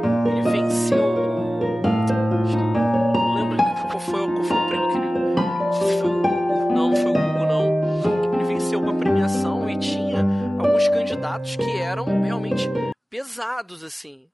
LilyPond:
\new Staff \with { instrumentName = "Nylon-string guitar" } { \time 2/4 \key bes \dorian \tempo 4 = 66 << { r8 ees''8 des''4 | f''4. bes''8 | \key c \minor aes''4 bes''4 | b''4 g''4 |
ees''4 aes'4 | g'4. d''8 | c''8 bes'4 c''16 bes'16 | } \\ { bes,16 bes'16 f'16 ees'16 f'16 bes'16 f16 bes'16 | a,16 c''16 f'16 ees'16 bes,16 des''16 f'16 ees'16 | f16 c''16 f'16 ees'16 f'16 c''16 c'16 c''16 | f16 d''16 g'16 f'16 g'16 d''16 b16 d''16 |
ees16 c''16 g'16 f'16 f16 c'16 f'16 ees'16 | g,16 c'16 ees'16 d'16 g,16 b16 d'16 c'16 | c4 <g ees'>4 | } >> }